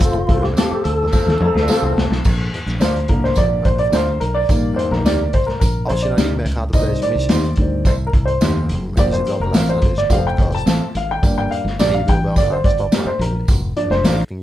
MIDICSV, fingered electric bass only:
0, 0, Header, 1, 3, 480
1, 0, Start_track
1, 0, Key_signature, -2, "major"
1, 0, Tempo, 561272
1, 9, Time_signature, 4, 2, 24, 8
1, 12186, End_track
2, 0, Start_track
2, 0, Title_t, "Fingered electric bass"
2, 0, Program_c, 0, 33
2, 4, Note_on_c, 0, 29, 103
2, 207, Note_off_c, 0, 29, 0
2, 245, Note_on_c, 0, 36, 92
2, 448, Note_off_c, 0, 36, 0
2, 728, Note_on_c, 0, 38, 87
2, 930, Note_off_c, 0, 38, 0
2, 1084, Note_on_c, 0, 39, 95
2, 1187, Note_off_c, 0, 39, 0
2, 1201, Note_on_c, 0, 41, 93
2, 1305, Note_off_c, 0, 41, 0
2, 1319, Note_on_c, 0, 38, 90
2, 1424, Note_off_c, 0, 38, 0
2, 1558, Note_on_c, 0, 36, 79
2, 1664, Note_off_c, 0, 36, 0
2, 1682, Note_on_c, 0, 36, 83
2, 1786, Note_off_c, 0, 36, 0
2, 1798, Note_on_c, 0, 35, 92
2, 1903, Note_off_c, 0, 35, 0
2, 1927, Note_on_c, 0, 34, 100
2, 2129, Note_off_c, 0, 34, 0
2, 2276, Note_on_c, 0, 34, 85
2, 2383, Note_off_c, 0, 34, 0
2, 2400, Note_on_c, 0, 38, 81
2, 2605, Note_off_c, 0, 38, 0
2, 2643, Note_on_c, 0, 36, 89
2, 2847, Note_off_c, 0, 36, 0
2, 2884, Note_on_c, 0, 34, 90
2, 3088, Note_off_c, 0, 34, 0
2, 3123, Note_on_c, 0, 34, 89
2, 3327, Note_off_c, 0, 34, 0
2, 3353, Note_on_c, 0, 38, 101
2, 3561, Note_off_c, 0, 38, 0
2, 3598, Note_on_c, 0, 35, 90
2, 3804, Note_off_c, 0, 35, 0
2, 3841, Note_on_c, 0, 34, 93
2, 4046, Note_off_c, 0, 34, 0
2, 4199, Note_on_c, 0, 34, 84
2, 4324, Note_off_c, 0, 34, 0
2, 4324, Note_on_c, 0, 38, 90
2, 4565, Note_off_c, 0, 38, 0
2, 4565, Note_on_c, 0, 36, 85
2, 4767, Note_off_c, 0, 36, 0
2, 4801, Note_on_c, 0, 34, 89
2, 5005, Note_off_c, 0, 34, 0
2, 5045, Note_on_c, 0, 34, 86
2, 5247, Note_off_c, 0, 34, 0
2, 5281, Note_on_c, 0, 38, 103
2, 5484, Note_off_c, 0, 38, 0
2, 5518, Note_on_c, 0, 37, 92
2, 5722, Note_off_c, 0, 37, 0
2, 5756, Note_on_c, 0, 36, 107
2, 5961, Note_off_c, 0, 36, 0
2, 6118, Note_on_c, 0, 36, 86
2, 6222, Note_off_c, 0, 36, 0
2, 6247, Note_on_c, 0, 39, 95
2, 6448, Note_off_c, 0, 39, 0
2, 6476, Note_on_c, 0, 38, 90
2, 6714, Note_on_c, 0, 36, 97
2, 6727, Note_off_c, 0, 38, 0
2, 6920, Note_off_c, 0, 36, 0
2, 6956, Note_on_c, 0, 36, 90
2, 7161, Note_off_c, 0, 36, 0
2, 7194, Note_on_c, 0, 39, 87
2, 7439, Note_on_c, 0, 30, 84
2, 7452, Note_off_c, 0, 39, 0
2, 7642, Note_off_c, 0, 30, 0
2, 7675, Note_on_c, 0, 29, 97
2, 7880, Note_off_c, 0, 29, 0
2, 8039, Note_on_c, 0, 29, 81
2, 8142, Note_off_c, 0, 29, 0
2, 8150, Note_on_c, 0, 33, 83
2, 8357, Note_off_c, 0, 33, 0
2, 8402, Note_on_c, 0, 31, 93
2, 8605, Note_off_c, 0, 31, 0
2, 8634, Note_on_c, 0, 29, 99
2, 8840, Note_off_c, 0, 29, 0
2, 8881, Note_on_c, 0, 29, 89
2, 9084, Note_off_c, 0, 29, 0
2, 9120, Note_on_c, 0, 33, 94
2, 9223, Note_off_c, 0, 33, 0
2, 9364, Note_on_c, 0, 32, 86
2, 9566, Note_off_c, 0, 32, 0
2, 9602, Note_on_c, 0, 31, 97
2, 9805, Note_off_c, 0, 31, 0
2, 9958, Note_on_c, 0, 31, 94
2, 10062, Note_off_c, 0, 31, 0
2, 10086, Note_on_c, 0, 34, 90
2, 10287, Note_off_c, 0, 34, 0
2, 10332, Note_on_c, 0, 33, 89
2, 10572, Note_on_c, 0, 31, 85
2, 10585, Note_off_c, 0, 33, 0
2, 10771, Note_off_c, 0, 31, 0
2, 10813, Note_on_c, 0, 31, 83
2, 11012, Note_off_c, 0, 31, 0
2, 11282, Note_on_c, 0, 34, 93
2, 11486, Note_off_c, 0, 34, 0
2, 11530, Note_on_c, 0, 29, 99
2, 11731, Note_off_c, 0, 29, 0
2, 11888, Note_on_c, 0, 29, 89
2, 11989, Note_off_c, 0, 29, 0
2, 12005, Note_on_c, 0, 33, 92
2, 12186, Note_off_c, 0, 33, 0
2, 12186, End_track
3, 0, Start_track
3, 0, Title_t, "Muted fingered electric bass strokes"
3, 609, Note_on_c, 9, 29, 48
3, 695, Note_off_c, 9, 29, 0
3, 11161, Note_on_c, 9, 29, 49
3, 11247, Note_off_c, 9, 29, 0
3, 12186, End_track
0, 0, End_of_file